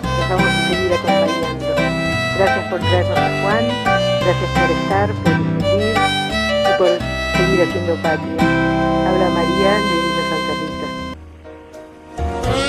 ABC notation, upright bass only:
X:1
M:4/4
L:1/8
Q:1/4=172
K:C
V:1 name="Upright bass" clef=bass
C,,4 G,,4 | C,,4 G,,4 | G,,,2 G,,,2 A,,,2 B,,,2 | C,,4 B,,,2 A,,,2 |
G,,,4 D,,4 | C,,4 G,,4 | C,,8- | C,,8 |]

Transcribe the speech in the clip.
Los vamos a seguir acompañando. Gracias por traernos a Juan, gracias por estar, por difundir y por seguir haciendo patria. Habla María de Villa Santa Rita.